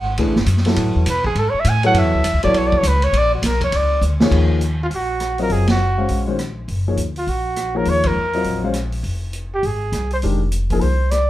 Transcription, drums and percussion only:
0.17 ride
0.36 snare
0.46 hi-hat pedal, ride
0.57 snare
0.65 snare, ride
0.76 ride
1.06 hi-hat pedal, ride
1.24 kick
1.35 ride
1.65 hi-hat pedal, ride
1.83 ride
1.94 ride
2.24 hi-hat pedal, ride
2.43 ride
2.54 ride
2.72 kick
2.83 hi-hat pedal, ride
3.02 ride
3.13 ride
3.43 snare, hi-hat pedal, ride
3.61 kick, ride
3.72 ride
4.02 hi-hat pedal
4.20 snare
4.32 kick, crash
4.61 closed hi-hat
4.91 open hi-hat
5.20 cross-stick, closed hi-hat
5.38 open hi-hat
5.50 open hi-hat
5.67 snare, ride
6.08 open hi-hat
6.39 cross-stick, closed hi-hat
6.68 open hi-hat
6.97 closed hi-hat
7.16 open hi-hat
7.27 open hi-hat
7.56 cross-stick, closed hi-hat
7.85 open hi-hat
8.03 kick, ride
8.33 open hi-hat
8.44 open hi-hat
8.73 cross-stick, closed hi-hat
8.92 open hi-hat
9.04 open hi-hat
9.33 closed hi-hat
9.63 open hi-hat
9.92 cross-stick, closed hi-hat
10.10 open hi-hat
10.22 open hi-hat
10.52 closed hi-hat
10.70 kick, open hi-hat
10.81 open hi-hat
11.11 cross-stick, closed hi-hat

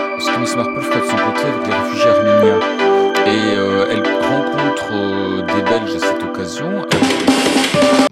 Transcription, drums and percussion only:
6.92 kick, ride
7.02 snare
7.10 ride
7.20 ride
7.27 snare, open hi-hat
7.37 snare
7.46 ride
7.56 snare
7.64 ride
7.74 kick
7.82 snare, ride
7.92 snare
7.99 snare, ride

